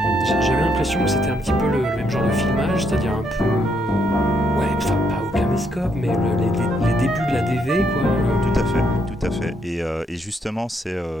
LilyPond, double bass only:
\new Staff \with { instrumentName = "Double bass" } { \clef bass \time 4/4 \key g \minor \tempo 4 = 124 f,8 c,4. g,,8 r8 d,8 r8 | a,,8 e,,4. d,8 r8 a,,8 r8 | g,,8 d,4. g,,8 r8 d,8 r8 | \key bes \major bes,,8 f,,4. bes,,8 r8 f,,8 r8 |
bes,,8 bes,,4. bes,,8 r8 bes,,8 r8 | }